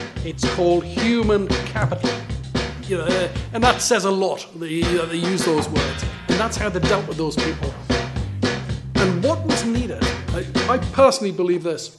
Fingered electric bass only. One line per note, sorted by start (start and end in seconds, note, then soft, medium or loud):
0.16 0.27 C2 medium
0.30 0.41 C2 medium
0.43 0.76 D2 loud
0.84 1.06 E2 medium
1.23 1.34 C2 medium
1.37 1.48 B1 medium
1.50 1.83 C2 medium
1.90 2.24 A1 medium
2.30 2.52 C2 medium
2.55 2.78 D2 medium
2.83 3.05 C2 medium
3.10 3.32 C2 medium
3.36 3.58 A1 medium
3.63 3.81 A#1 medium
4.82 5.01 A#1 loud
5.76 5.98 D#2 medium
6.03 6.25 A#1 medium
6.29 6.63 D#2 medium
6.69 6.80 D#2 medium
6.83 7.05 D#3 loud
7.09 7.31 A#1 medium
7.36 7.63 D2 medium
7.63 7.85 B1 loud
7.90 8.12 C2 loud
8.16 8.44 G1 medium
8.42 8.76 C2 medium
8.82 8.94 C2 medium
8.95 9.18 C3 loud
9.22 9.44 G1 loud
9.48 9.60 C2 medium
9.75 9.86 D#1 loud
9.89 10.00 E1 medium
10.02 10.25 F1 loud
10.29 10.51 C2 loud
10.55 10.89 F2 medium
10.96 11.06 F2 medium